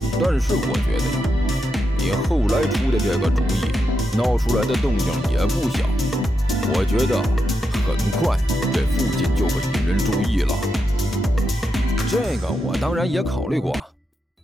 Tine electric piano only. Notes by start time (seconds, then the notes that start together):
0.12 G3 B3 C4 E4
0.49 G3 B3 D4 E4
0.88 G3 B3 D4 E4
1.24 G3 B3 D4 E4
1.74 G3 B3 D4 E4
2.13 G3 B3 D4 E4
2.49 A3 B3 D4 F4
2.88 A3 B3 D4 F4
3.24 G3 B3 C4 E4
3.62 G3 B3 C4 E4
3.88 G3 B3 C4 E4
4.49 G3 B3 D4 E4
4.88 G3 B3 D4 E4
5.24 G3 B3 D4 E4
5.74 G3 B3 D4 E4
6.12 G3 B3 D4 E4
6.49 A3 B3 D4 F4
6.87 A3 B3 D4 F4
7.24 G3 B3 C4 E4
7.74 G3 B3 C4 E4
8.13 G3 B3 C4 E4
8.49 G3 B3 D4 E4
8.88 G3 B3 D4 E4
9.24 G3 B3 D4 E4
9.74 G3 B3 D4 E4
10.12 G3 B3 D4 E4
10.48 A3 B3 D4 F4
10.88 A3 B3 D4 F4
11.24 G3 B3 C4 E4
11.74 G3 B3 C4 E4
12.13 G3 B3 C4 E4
12.49 G3 B3 D4 E4
12.87 G3 B3 D4 E4
13.24 G3 B3 D4 E4
13.74 G3 B3 D4 E4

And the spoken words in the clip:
但是我觉得呀，你后来出的这个主意，闹出来的动静也不小。我觉得很快这附近就会引人注意了。这个我当然也考虑过。